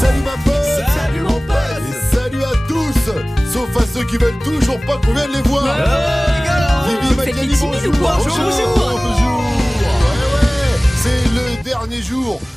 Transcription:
<<
  \new Staff \with { instrumentName = "Clean electric guitar" } { \time 4/4 \key ees \major \tempo 4 = 145 <ees' g'>8 <g' bes'>4 <bes' d''>8 <g' c''>8 <g' bes'>8 <g' bes'>8 <aes' c''>8 | <ees' aes'>8 <aes' c''>4 <c'' ees''>8 <aes' d''>8 <aes' c''>8 <aes' c''>8 <f' aes'>8 | <d' g'>8 <g' bes'>4 <bes' d''>8 <g' c''>8 <g' bes'>8 <g' bes'>8 <aes' c''>8 | <f' aes'>8 <aes' c''>4 <bes' des''>8 <f' bes'>8 <f' aes'>8 <f' aes'>8 <des' f'>8 |
<ees' g'>8 <g' bes'>4 <bes' d''>8 <g' c''>8 <g' bes'>8 <g' bes'>8 <aes' c''>8 | <ees' aes'>8 <aes' c''>4 <c'' ees''>8 <aes' d''>8 <aes' c''>8 <aes' c''>8 <f' aes'>8 | <d' g'>8 <g' bes'>4 <bes' d''>8 <g' c''>8 <g' bes'>8 <g' bes'>8 <aes' c''>8 | }
  \new Staff \with { instrumentName = "Fingered electric bass" } { \clef bass \time 4/4 \key ees \major ees,8 r16 ees,16 ees,8 ees,8 ees,8 c,8 ees,8 aes,,8~ | aes,,8 r16 aes,,16 aes,,8 aes,,8 aes,,8 aes,,8 aes,,8 aes,,8 | bes,,8 r16 bes,,16 bes,,8 bes,,8 bes,,8 g,,8 bes,,8 bes,,8 | des,8 r16 des,16 r8 des,8 des,8 c,8 des,8 des,8 |
ees,8 r16 ees,16 ees,8 ees,8 ees,8 c,8 ees,8 aes,,8~ | aes,,8 r16 aes,,16 aes,,8 aes,,8 aes,,8 aes,,8 aes,,8 aes,,8 | bes,,8 r16 bes,,16 r8 bes,,8 bes,,8 g,,8 bes,,8 bes,,8 | }
  \new DrumStaff \with { instrumentName = "Drums" } \drummode { \time 4/4 <hh bd>4 <hh bd sn>4 <hh bd>4 <hh bd sn>8 bd8 | hh4 <hh bd sn>4 <hh bd>4 <hh bd sn>4 | <hh bd>4 <hh bd sn>4 <hh bd>4 <hh bd sn>4 | <hh bd>4 <hh bd sn>4 <hh bd>4 <bd sn>16 tommh16 toml16 tomfh16 |
<hh bd>4 <hh bd sn>4 <hh bd>4 <hh bd sn>8 bd8 | hh4 <hh bd sn>4 <hh bd>4 <hh bd sn>4 | <hh bd>4 <hh bd sn>4 <hh bd>4 <hh bd sn>4 | }
>>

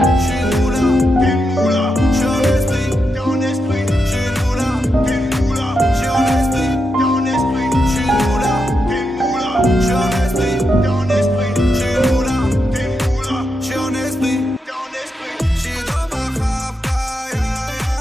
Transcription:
<<
  \new Staff \with { instrumentName = "Grand piano" } { \time 6/8 \key c \minor \tempo 4. = 49 g''4. fis''8 d''4 | c''4. r4. | ees''4 f''8 g''4 c'''8 | bes''4 aes''8 g''4 g''8 |
f''4. ees''8 d''4 | c''2~ c''8 r8 | }
  \new Staff \with { instrumentName = "Grand piano" } { \time 6/8 \key c \minor f,8 aes8 <c' f'>8 fis,8 a8 <c' dis'>8 | g,8 g8 <c' ees'>8 g,8 g8 <b d'>8 | c,8 g,8 g8 c'8 ees'8 c'8 | c,8 c8 aes8 d'8 f'8 d'8 |
b,,8 g8 <d' g'>8 g,,8 aes8 <b f'>8 | c,8 g,8 g8 c'8 ees'8 c'8 | }
>>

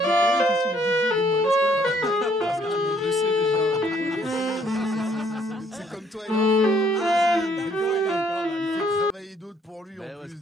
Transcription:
\new Staff \with { instrumentName = "Viola" } { \time 4/4 \key a \minor \tempo 4 = 80 <f' d''>8 c''8 b'8 a'8 cis''8 b'16 gis'16 a'16 f'16 gis'8 | a'4 e'8 c'8 a4 r4 | <a a'>8 g'8 f'8 e'8 g'8 f'8 e'8 gis'8 | }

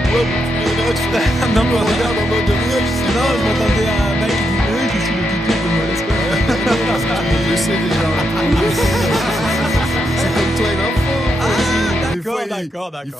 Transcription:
<<
  \new Staff \with { instrumentName = "Tonewheel organ" } { \time 4/4 \key e \major \tempo 4 = 99 <b e' gis' b'>1 | <b e' gis'>2.~ <b e' gis'>8 <cis' e' a' b'>8~ | <cis' e' a' b'>2.~ <cis' e' a' b'>8 <b cis' e' a'>8~ | <b cis' e' a'>1 |
<b e' gis' b'>1 | }
  \new Staff \with { instrumentName = "Overdriven electric guitar" } { \time 4/4 \key e \major <e gis b e'>4 <e gis b e'>8 <e gis b e'>8 <e gis b e'>4 <e gis b e'>8 <e gis b e'>8 | <e gis b e'>4 <e gis b e'>8 <e gis b e'>8 <e gis b e'>4 <e gis b e'>8 <a, e a cis' e'>8 | <a, e a cis' e'>4 <a, e a cis' e'>8 <a, e a cis' e'>8 <a, e a cis' e'>4 <a, e a cis' e'>8 <a, e a cis' e'>8 | <a, e a cis' e'>4 <a, e a cis' e'>8 <a, e a cis' e'>8 <a, e a cis' e'>4 <a, e a cis' e'>8 <a, e a cis' e'>8 |
<e gis b e'>4 <e gis b e'>8 <e gis b e'>8 <e gis b e'>4 <e gis b e'>8 <e gis b e'>8 | }
  \new Staff \with { instrumentName = "Overdriven electric guitar" } { \clef bass \time 4/4 \key e \major <e, b, e>4 <e, b, e>8 <e, b, e>8 <e, b, e>4 <e, b, e>8 <e, b, e>8 | <e, b, e>4 <e, b, e>8 <e, b, e>8 <e, b, e>4 <e, b, e>8 <a, e a>8 | <a, e a>4 <a, e a>8 <a, e a>8 <a, e a>4 <a, e a>8 <a, e a>8 | <a, e a>4 <a, e a>8 <a, e a>8 <a, e a>4 <a, e a>8 <a, e a>8 |
<e, b, e>4 <e, b, e>8 <e, b, e>8 <e, b, e>4 <e, b, e>8 <e, b, e>8 | }
  \new Staff \with { instrumentName = "Picked electric bass" } { \clef bass \time 4/4 \key e \major e,,8 e,,8 e,,4 e,,8 e,,8 e,,8 e,,8 | e,,8 e,,8 cis,8 e,,8 e,,8 cis,8 e,,8 a,,8 | a,,8 a,,8 a,,4 a,,8 a,,8 a,,8 a,,8 | a,,8 a,,8 fis,,8 a,,8 a,,8 fis,,8 a,,8 dis,8 |
e,,8 e,,8 e,,4 e,,8 e,,8 e,,8 e,,8 | }
  \new DrumStaff \with { instrumentName = "Drums" } \drummode { \time 4/4 <cymc bd>4 <hho sn>16 sn8 sn16 <hho bd>8 bd8 <hho sn>4 | <hho bd>4 <hho sn>8. sn16 <hho bd>8 bd8 <hho sn>8 bd8 | cymc4 <hho sn>4 <hho bd>8 bd8 <hho sn>4 | <hho bd>4 <hho sn>4 <hho bd>8 bd8 <hho sn>4 |
<cymc bd>4 <hho sn>16 sn8. <hho bd>8 bd8 <hho sn>4 | }
>>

